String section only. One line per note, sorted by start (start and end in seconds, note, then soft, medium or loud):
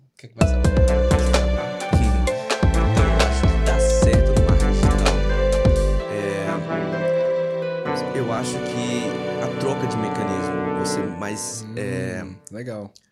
0.41 2.25 F#3 medium
0.41 2.25 D4 medium
0.41 2.25 D5 medium
2.27 4.11 A3 medium
2.27 4.11 A4 medium
2.27 4.11 C5 medium
2.27 4.11 E5 medium
4.13 5.97 G3 medium
4.13 7.82 G4 medium
4.13 5.97 D5 medium
5.99 7.83 E3 medium
5.99 7.83 E4 medium
7.85 11.04 B2 medium
7.85 11.04 B3 medium
7.85 11.04 F#4 medium
7.85 11.04 D5 medium